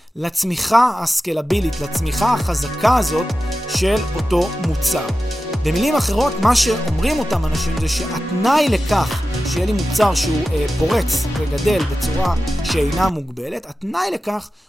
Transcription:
1.50 D3 B3 F#4 C#5, kick, closed hi-hat
1.62 closed hi-hat
1.73 open hi-hat
1.84 D3 B3 F#4 C#5, closed hi-hat
1.95 kick, closed hi-hat
2.06 D3 B3 F#4 C#5, closed hi-hat
2.18 open hi-hat
2.29 D3 B3 F#4 C#5, closed hi-hat
2.40 kick, closed hi-hat
2.51 closed hi-hat
2.62 D3 B3 F#4 C#5, open hi-hat
2.74 closed hi-hat
2.85 D3 B3 F#4 C#5, kick, closed hi-hat
2.96 closed hi-hat
3.07 D3 B3 F#4 C#5, open hi-hat
3.18 closed hi-hat
3.29 D3 B3 F#4 C#5, kick, closed hi-hat
3.41 closed hi-hat
3.52 open hi-hat
3.63 D3 B3 F#4 C#5, closed hi-hat
3.74 kick, closed hi-hat
3.85 D3 B3 F#4 C#5, closed hi-hat
3.97 kick, open hi-hat
4.08 D3 B3 F#4 C#5, closed hi-hat
4.19 kick, closed hi-hat
4.30 closed hi-hat
4.41 D3 B3 F#4 C#5, open hi-hat
4.53 closed hi-hat
4.64 D3 B3 F#4 C#5, kick, closed hi-hat
4.75 closed hi-hat
4.86 D3 B3 F#4 C#5, open hi-hat
4.97 closed hi-hat
5.09 E3 A#3 F#4 C#5, kick, closed hi-hat
5.20 closed hi-hat
5.31 open hi-hat
5.42 E3 A#3 F#4 C#5, closed hi-hat
5.53 kick, closed hi-hat
5.65 E3 A#3 F#4 C#5, closed hi-hat
5.76 open hi-hat
5.87 E3 A#3 F#4 C#5, closed hi-hat
5.98 kick, closed hi-hat
6.09 closed hi-hat
6.20 E3 A#3 F#4 C#5, open hi-hat
6.32 closed hi-hat
6.43 E3 A#3 F#4 C#5, kick, closed hi-hat
6.54 closed hi-hat
6.65 E3 A#3 F#4 C#5, open hi-hat
6.77 closed hi-hat
6.88 E3 A#3 F#4 C#5, kick, closed hi-hat
6.99 closed hi-hat
7.10 open hi-hat
7.21 E3 A#3 F#4 C#5, closed hi-hat
7.32 kick, closed hi-hat
7.44 E3 A#3 F#4 C#5, closed hi-hat
7.55 kick, open hi-hat
7.66 E3 A#3 F#4 C#5, closed hi-hat
7.77 kick, closed hi-hat, swell
7.88 closed hi-hat
8.00 E3 A#3 F#4 C#5, open hi-hat
8.11 closed hi-hat
8.44 snare
8.56 snare
8.67 D3 B3 C#4 F#4, kick, closed hi-hat, crash
8.78 C#4, closed hi-hat
8.89 B1 D4, open hi-hat
9.00 D3 B3 C#4 F#4, closed hi-hat
9.12 C#4, kick, clap, closed hi-hat
9.23 D3 B3 C#4 D4 F#4, closed hi-hat
9.34 B1 B3, open hi-hat
9.45 B1 D3 B3 C#4 F#4, closed hi-hat
9.56 D4, kick, closed hi-hat
9.68 B3, closed hi-hat
9.79 B1 D3 B3 C#4 F#4, open hi-hat
9.90 D4, closed hi-hat
10.01 D3 B3 C#4 F#4, kick, clap, closed hi-hat
10.12 C#4, closed hi-hat
10.23 B1 D3 B3 C#4 D4 F#4, open hi-hat
10.35 B3, closed hi-hat
10.46 D3 B3 C#4 F#4, kick, closed hi-hat
10.57 D4, closed hi-hat
10.68 B1 B3, open hi-hat
10.79 D3 B3 C#4 F#4, closed hi-hat
10.91 D4, kick, clap, closed hi-hat
11.02 D3 B3 C#4 F#4, closed hi-hat
11.13 B1 C#4, kick, open hi-hat
11.24 B1 D3 B3 C#4 D4 F#4, closed hi-hat
11.35 B3, kick, clap, closed hi-hat
11.47 C#4, closed hi-hat
11.58 B1 D3 B3 C#4 D4 F#4, open hi-hat
11.69 B3, closed hi-hat
11.80 D3 B3 C#4 F#4, kick, clap, closed hi-hat
11.91 D4, closed hi-hat
12.03 B1 D3 B3 C#4 F#4, open hi-hat
12.14 C#4, closed hi-hat
12.25 E3 A#3 C#4 E4 F#4, kick, closed hi-hat
12.36 A#3, closed hi-hat
12.47 F#1 C#4, open hi-hat
12.59 E3 A#3 C#4 E4 F#4, closed hi-hat
12.70 A#3, kick, clap, closed hi-hat
12.81 E3 A#3 C#4 F#4, closed hi-hat
12.92 F#1 E4, open hi-hat
13.03 F#1 E3 A#3 C#4 F#4, closed hi-hat

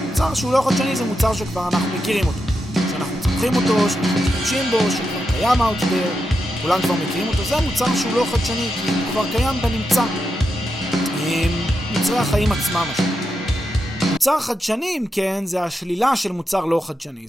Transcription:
0.17 kick, open hi-hat
0.42 open hi-hat
0.68 snare, open hi-hat
0.94 open hi-hat
1.20 kick, open hi-hat
1.46 open hi-hat
1.71 snare, open hi-hat
1.97 open hi-hat
2.23 kick, open hi-hat
2.48 kick, open hi-hat
2.74 snare, open hi-hat
3.00 open hi-hat
3.25 kick, snare
3.53 snare
3.65 snare
3.78 snare
4.03 snare
4.16 snare
4.27 kick, crash
4.53 crash
4.78 snare, crash
5.04 crash
5.29 kick, crash
5.54 kick, crash
5.80 snare, crash
5.95 snare
6.06 crash
6.31 kick, crash
6.56 crash
6.71 snare
6.82 snare, crash
7.08 crash
7.33 kick, crash
7.59 kick, crash
7.85 snare, crash
8.10 crash
8.35 kick, crash
8.60 crash
8.76 snare
8.86 snare, crash
9.12 crash
9.38 kick, crash
9.64 kick, crash
9.89 snare, crash
10.16 crash
10.40 kick, crash
10.66 crash
10.81 snare
10.91 snare, crash
11.17 crash
11.43 kick, crash
11.68 kick, crash
11.94 snare, crash
12.09 snare
12.20 high tom
12.33 kick
12.46 kick, crash
12.72 ride
12.97 snare, ride
13.22 ride
13.48 kick, ride
13.75 kick, ride
14.00 snare, ride

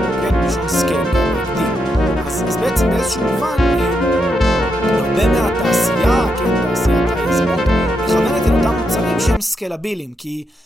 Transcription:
Already playing: C2 F#4
0.02 snare
0.08 F4 A4, snare
0.20 snare
0.29 A#1 F3 C#4 F4, kick
0.41 snare
0.50 F4 A4, snare
0.61 F#4 A#4, snare
0.71 F2 F3 C#4 F4 C5, snare
0.82 snare
0.93 A#4 C#5, snare
1.03 A4 C5, snare
1.12 F1 F3 A3 A4 C5, kick
1.24 snare
1.33 F#4 A#4, snare
1.43 F4 A4, snare
1.53 C2 F3 A3 F4 A4, snare
1.64 snare
1.74 C#4 F4, snare
1.84 snare
1.94 D#2 F#3 A#3 D#4 F#4, kick
2.05 C#4 F4, snare
2.15 D#4 F#4, snare
2.25 C#4 F4, snare
2.34 A#1 F#3 A#3 D#4 F#4, snare
2.46 D#4 F#4, snare
2.56 snare
2.65 F#4 A#4, snare
2.76 F2 F3 A3 F4 A4, kick
2.88 F#4 A#4
2.96 A4 C5, snare
3.07 F4 A4, snare
3.17 C2 F3 A3 F4, snare
3.21 A4
3.26 snare
3.37 A4 C5, snare
3.57 A#1 F3 C#4 F4, kick
3.69 snare
3.77 F4 A4, snare
3.88 F#4 A#4, snare
3.96 F2 F3 C#4 F4
4.01 C5, snare
4.11 snare
4.18 A#4 C#5, snare
4.28 F#4 A4 C5
4.32 A4 A#4 C5
4.37 F1 A3 A4 C5, kick
4.41 F3
4.51 snare
4.60 F#4 A#4, snare
4.70 F4 A4, snare
4.80 C#2 F3 A3 F4 A4, snare
4.92 snare
5.02 C#4 F4, snare
5.14 snare
5.22 D#2 F#3 A#3 D#4 F#4, kick
5.33 snare
5.43 F4 A4
5.53 F#4 A#4, snare
5.62 A#1 F#3 A#3 F#4 C5, snare
5.74 snare
5.84 A#4 C#5, snare
5.95 A4 C5, snare
6.03 D#2 F#3 A#3 F#4 A#4, kick
6.15 snare
6.24 F4 A4, snare
6.34 A4 C5, snare
6.44 B1 F#3 A#3 F#4 A#4, snare
6.54 snare
6.65 F4 A4
6.85 A#1 F3 C#4 F4, kick
7.05 F4 A4, snare
7.15 F#4 A#4, snare
7.25 F2 F3 C#4 F4 C5, snare
7.36 snare
7.46 A#4 C#5, snare
7.56 A4 C5, snare
7.66 F1 F3 A3 A4 C5, kick
7.86 F#4 A#4, snare
7.97 F4 A4, snare
8.07 D2 F3 A3 F4 A4, snare
8.16 snare
8.27 F4, snare
8.31 C#4
8.38 snare
8.45 D#2 F#3 A#3 F#4, kick
8.52 D#4
8.57 C#4 F4, snare
8.67 D#4 F#4, snare
8.77 F4, snare
8.83 A#1 C#4
8.87 F#3 A#3 F#4, snare
8.92 D#4
8.98 F#4, snare
9.02 D#4
9.08 snare
9.18 A#4, snare
9.23 F#4
9.27 F2 F3 A3 A4, kick
9.33 F4

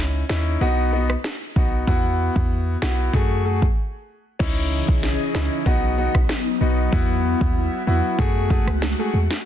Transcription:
Already playing: C#2 C#4 D#4 E4
0.29 D#2 C#4 D#4 E4, snare
0.61 B1 B3 D#4 F#4
0.92 B3 D#4 F#4
1.10 cross-stick
1.24 snare
1.56 B1 B3 D#4 F#4, kick
1.87 E2 B3 E4 F#4, kick
2.36 E2, kick
2.82 B1 B3 E4 F#4, snare
3.13 F#2 A3 F#4 G#4, kick
3.45 A3 F#4 G#4
3.62 kick
4.39 C#2 C#3 E3 C#4 D#4 E4 G#4 D#5, kick, crash
4.88 B1, kick
5.03 snare
5.34 C#2 C#4 D#4 E4, snare
5.66 B1 F#3 B3 D#4 F#4, kick
5.97 B3 D#4 F#4
6.15 B1, kick, cross-stick
6.29 snare
6.61 B1 B3 D#4 F#4
6.92 E2 B3 E4 F#4, kick
7.41 D#2, kick
7.87 E2 B3 E4 F#4
8.19 F#2 G#3 A3 F#4 G#4, kick
8.50 A3 F#4 G#4, kick
8.67 C#2, cross-stick
8.82 snare
8.99 A3 F#4 G#4
9.14 E2
9.31 snare

